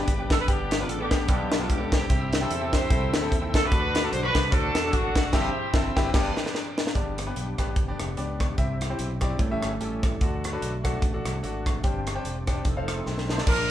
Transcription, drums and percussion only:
0.08 kick medium
0.08 closed hi-hat medium
0.30 kick loud
0.30 snare loud
0.30 closed hi-hat medium
0.48 kick loud
0.48 closed hi-hat medium
0.71 snare loud
0.71 closed hi-hat medium
0.89 closed hi-hat medium
1.11 kick medium
1.11 snare loud
1.11 closed hi-hat medium
1.28 kick loud
1.28 closed hi-hat medium
1.52 snare loud
1.52 closed hi-hat medium
1.70 kick medium
1.70 closed hi-hat medium
1.92 kick loud
1.92 snare loud
1.92 closed hi-hat medium
2.10 kick loud
2.10 closed hi-hat medium
2.33 snare loud
2.33 closed hi-hat medium
2.51 closed hi-hat medium
2.73 kick medium
2.73 snare loud
2.73 closed hi-hat medium
2.90 kick loud
2.90 closed hi-hat medium
3.14 snare loud
3.14 closed hi-hat medium
3.32 kick medium
3.32 closed hi-hat medium
3.54 kick loud
3.54 snare loud
3.54 closed hi-hat medium
3.72 kick loud
3.72 closed hi-hat medium
3.95 snare loud
3.95 closed hi-hat medium
4.13 closed hi-hat medium
4.35 kick medium
4.35 snare loud
4.35 closed hi-hat medium
4.52 kick loud
4.52 closed hi-hat medium
4.75 snare loud
4.75 closed hi-hat medium
4.93 kick medium
4.93 closed hi-hat medium
5.16 kick loud
5.16 snare loud
5.16 closed hi-hat medium
5.33 kick loud
5.33 snare loud
5.33 crash medium
5.74 kick loud
5.74 snare loud
5.97 kick medium
5.97 snare loud
6.14 kick loud
6.14 snare loud
6.14 crash medium
6.37 snare medium
6.46 snare medium
6.55 snare medium
6.78 snare loud
6.87 snare medium
6.95 kick medium
6.95 closed hi-hat medium
7.18 cross-stick medium
7.18 closed hi-hat medium
7.36 closed hi-hat medium
7.58 kick medium
7.58 cross-stick medium
7.58 closed hi-hat medium
7.76 kick loud
7.76 closed hi-hat medium
8.00 cross-stick loud
8.00 closed hi-hat medium
8.17 closed hi-hat medium
8.40 kick medium
8.40 cross-stick loud
8.40 closed hi-hat soft
8.58 kick medium
8.58 closed hi-hat medium
8.81 cross-stick medium
8.81 closed hi-hat medium
8.99 closed hi-hat medium
9.21 kick medium
9.21 cross-stick medium
9.21 closed hi-hat medium
9.39 kick loud
9.39 closed hi-hat medium
9.63 cross-stick loud
9.63 closed hi-hat medium
9.81 closed hi-hat medium
10.03 kick loud
10.03 cross-stick loud
10.03 closed hi-hat soft
10.21 kick loud
10.21 closed hi-hat medium
10.44 cross-stick medium
10.44 closed hi-hat medium
10.62 closed hi-hat medium
10.85 kick medium
10.85 cross-stick loud
10.85 closed hi-hat medium
11.02 kick loud
11.02 closed hi-hat medium
11.26 cross-stick loud
11.26 closed hi-hat medium
11.44 closed hi-hat medium
11.66 kick medium
11.66 cross-stick loud
11.66 closed hi-hat medium
11.84 kick medium
11.84 closed hi-hat medium
12.07 cross-stick loud
12.07 closed hi-hat medium
12.25 closed hi-hat medium
12.47 kick medium
12.47 cross-stick medium
12.47 closed hi-hat medium
12.65 kick medium
12.65 closed hi-hat medium
12.88 cross-stick loud
12.88 closed hi-hat medium
13.06 snare soft
13.18 snare soft
13.29 snare medium
13.38 snare medium
13.47 kick loud
13.47 crash loud

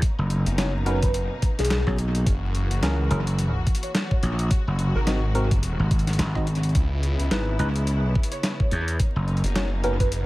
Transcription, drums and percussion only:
0.02 kick loud
0.02 closed hi-hat medium
0.30 closed hi-hat soft
0.46 closed hi-hat medium
0.58 snare loud
0.58 closed hi-hat medium
0.86 closed hi-hat soft
1.02 kick loud
1.02 closed hi-hat medium
1.14 closed hi-hat medium
1.42 kick loud
1.42 closed hi-hat medium
1.59 snare soft
1.59 closed hi-hat medium
1.61 snare soft
1.65 snare soft
1.65 closed hi-hat medium
1.66 snare soft
1.68 snare soft
1.70 snare loud
1.70 closed hi-hat medium
1.87 kick medium
1.87 cross-stick soft
1.98 closed hi-hat soft
2.15 closed hi-hat medium
2.27 kick loud
2.27 closed hi-hat medium
2.55 closed hi-hat soft
2.71 closed hi-hat medium
2.83 snare loud
2.83 closed hi-hat medium
3.11 closed hi-hat soft
3.27 closed hi-hat medium
3.39 closed hi-hat medium
3.67 kick loud
3.67 closed hi-hat medium
3.75 closed hi-hat medium
3.83 closed hi-hat medium
3.95 snare loud
3.95 closed hi-hat medium
4.11 kick loud
4.23 closed hi-hat soft
4.39 closed hi-hat medium
4.51 kick loud
4.51 closed hi-hat medium
4.79 closed hi-hat soft
5.07 snare loud
5.07 closed hi-hat medium
5.35 closed hi-hat soft
5.51 kick loud
5.51 closed hi-hat medium
5.63 closed hi-hat medium
5.91 kick loud
5.91 closed hi-hat soft
5.99 closed hi-hat soft
6.07 snare soft
6.07 closed hi-hat medium
6.13 closed hi-hat soft
6.19 snare loud
6.19 closed hi-hat medium
6.35 kick medium
6.35 cross-stick soft
6.47 closed hi-hat soft
6.55 closed hi-hat soft
6.63 closed hi-hat medium
6.69 closed hi-hat soft
6.75 kick loud
6.75 closed hi-hat medium
7.03 closed hi-hat soft
7.19 closed hi-hat soft
7.31 snare loud
7.31 closed hi-hat medium
7.59 closed hi-hat soft
7.76 closed hi-hat medium
7.87 closed hi-hat medium
8.15 kick loud
8.23 closed hi-hat medium
8.32 closed hi-hat medium
8.43 snare loud
8.43 closed hi-hat medium
8.60 kick loud
8.71 closed hi-hat soft
8.88 closed hi-hat soft
9.00 kick loud
9.00 closed hi-hat medium
9.28 closed hi-hat soft
9.37 closed hi-hat soft
9.44 closed hi-hat medium
9.46 closed hi-hat soft
9.56 snare loud
9.56 closed hi-hat medium
9.84 closed hi-hat soft
10.00 kick loud
10.00 closed hi-hat medium
10.12 closed hi-hat medium

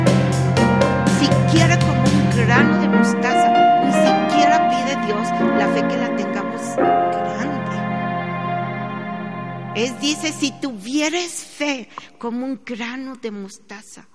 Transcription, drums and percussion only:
0.07 snare medium
0.07 closed hi-hat medium
0.32 closed hi-hat medium
0.57 kick medium
0.57 closed hi-hat medium
0.82 kick medium
0.82 closed hi-hat medium
1.07 snare medium
1.07 closed hi-hat medium
1.31 kick medium
1.31 closed hi-hat medium
1.56 kick medium
1.56 closed hi-hat medium
1.81 kick medium
1.81 closed hi-hat medium
2.06 snare medium
2.06 closed hi-hat medium
2.32 closed hi-hat medium

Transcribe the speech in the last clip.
siquiera como un grano de mostaza, ni siquiera pide Dios la fe que la tengamos grande. Es, dice, si tuvieres fe como un grano de mostaza,